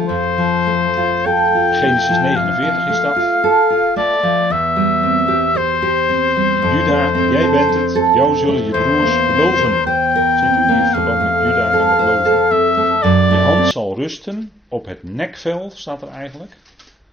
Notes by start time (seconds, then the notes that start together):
0.08 F2 C5
0.38 F3
0.67 A3
0.97 F4
1.26 A4 G5
1.55 F4
1.83 A3
2.09 F3
2.36 C3 F5
2.62 F3
2.89 A3
3.16 F4
3.44 A4
3.70 F4
3.96 A3 D5
4.23 F3
4.50 E2 E5
4.76 G3
5.03 C4
5.28 G4
5.55 C5
5.82 G4
6.09 C4
6.36 G3
6.62 F2
6.89 A3
7.15 C4
7.42 A4
7.69 C4
7.95 A4
8.22 C4
8.48 A3
8.74 E2 C5
9.02 A#3
9.30 C4
9.59 A#4
9.86 C5 G5
10.16 A#4
10.42 C4
10.68 A#3
10.94 F2 F5
11.20 A3
11.47 C4
11.73 A4
11.99 C5
12.25 A4
12.51 C4 E5
12.77 A3
13.02 F#2 D5
13.31 A3
13.58 C4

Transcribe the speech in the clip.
Genesis 49 is dat. Juda, jij bent het, jou zullen je broers loven. Ziet u, die het verband met Juda en dat loven. Je hand zal rusten op het nekvel, staat er eigenlijk.